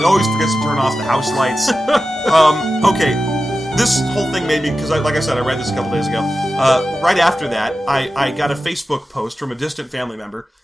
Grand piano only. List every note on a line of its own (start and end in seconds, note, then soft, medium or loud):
0.00 0.13 G2 soft
0.00 0.17 D3 soft
0.00 0.19 G4 soft
0.00 0.19 B4 soft
0.00 0.19 D5 soft
0.00 0.19 G5 soft
0.15 2.78 A2 soft
0.39 0.74 A3 soft
0.61 0.96 D4 soft
0.82 1.18 F#4 soft
1.04 1.40 D5 soft
1.27 1.63 F#4 soft
1.49 1.85 F#5 soft
1.71 2.07 D5 soft
1.94 2.30 F#5 soft
2.16 2.52 D5 soft
2.38 2.74 F#4 soft
2.61 2.83 A3 soft
2.83 3.71 B1 soft
3.05 3.41 B2 soft
3.28 3.64 D4 soft
3.49 3.73 G4 soft
3.72 4.65 C2 soft
3.95 4.34 C3 soft
4.18 4.58 E4 soft
4.42 4.67 A4 soft
4.66 5.64 D2 soft
4.91 5.32 A2 soft
5.17 5.58 E4 soft
5.41 5.67 F#4 soft
5.66 8.63 G2 soft
5.93 6.34 D3 soft
6.18 6.59 D4 soft
6.44 6.84 G4 soft
6.68 7.08 B4 soft
6.93 7.33 D5 soft
7.18 7.58 B4 soft
7.42 7.83 D5 soft
7.69 8.09 B4 soft
7.93 8.34 G4 soft
8.18 8.58 D4 soft
8.44 8.68 D3 soft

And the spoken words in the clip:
He always forgets to turn off the house lights. um, okay, this whole thing made me because, I, like I said, I read this a couple days ago. Uh, right after that, I, I got a Facebook post from a distant family member.